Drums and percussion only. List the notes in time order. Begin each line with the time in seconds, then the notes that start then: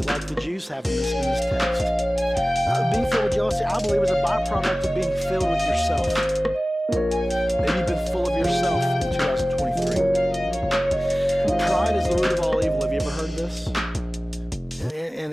0.03 closed hi-hat
0.09 clap, closed hi-hat
0.15 closed hi-hat
0.21 closed hi-hat
0.28 closed hi-hat
0.37 cross-stick
0.85 closed hi-hat, crash
1.04 closed hi-hat
1.23 closed hi-hat
1.42 closed hi-hat
1.61 clap, closed hi-hat
1.80 closed hi-hat
1.99 closed hi-hat
2.18 closed hi-hat
2.37 closed hi-hat
2.56 open hi-hat
2.75 closed hi-hat
2.94 closed hi-hat
3.13 clap, closed hi-hat
3.32 closed hi-hat
3.51 closed hi-hat
3.70 closed hi-hat
3.74 closed hi-hat
3.79 closed hi-hat
3.84 closed hi-hat
3.89 closed hi-hat
4.08 closed hi-hat
4.27 closed hi-hat
4.46 closed hi-hat
4.65 clap, closed hi-hat
4.84 closed hi-hat
5.03 closed hi-hat
5.22 closed hi-hat
5.41 closed hi-hat
5.60 open hi-hat
5.79 closed hi-hat
5.98 closed hi-hat
6.04 closed hi-hat
6.10 closed hi-hat
6.17 clap, closed hi-hat
6.23 closed hi-hat
6.29 closed hi-hat
6.36 closed hi-hat
6.45 cross-stick
6.92 closed hi-hat
7.11 closed hi-hat
7.30 closed hi-hat
7.49 closed hi-hat
7.68 clap, closed hi-hat
7.87 closed hi-hat
8.06 closed hi-hat
8.25 closed hi-hat
8.44 closed hi-hat
8.63 open hi-hat
8.82 closed hi-hat
9.01 closed hi-hat
9.20 clap, closed hi-hat
9.39 closed hi-hat
9.58 closed hi-hat
9.77 closed hi-hat
9.82 closed hi-hat
9.87 closed hi-hat
9.91 closed hi-hat
9.96 closed hi-hat
10.15 closed hi-hat
10.34 closed hi-hat
10.53 closed hi-hat
10.72 clap, closed hi-hat
10.91 closed hi-hat
11.10 closed hi-hat
11.29 closed hi-hat
11.48 closed hi-hat
11.67 open hi-hat
11.86 closed hi-hat
12.05 closed hi-hat
12.11 closed hi-hat
12.18 closed hi-hat
12.24 clap, closed hi-hat
12.30 closed hi-hat
12.37 closed hi-hat
12.43 closed hi-hat
12.53 cross-stick
12.62 closed hi-hat
12.81 closed hi-hat
13.00 closed hi-hat, crash
13.19 closed hi-hat
13.38 closed hi-hat
13.57 closed hi-hat
13.76 clap, closed hi-hat
13.95 closed hi-hat
14.14 closed hi-hat
14.33 closed hi-hat
14.52 closed hi-hat
14.71 open hi-hat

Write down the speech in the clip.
like the Jews have in this, in this text. Uh, being filled with jealousy, I believe, is a byproduct of being filled with yourself. Maybe you've been full of yourself in 2023. Pride is the root of all evil. Have you ever heard of this? And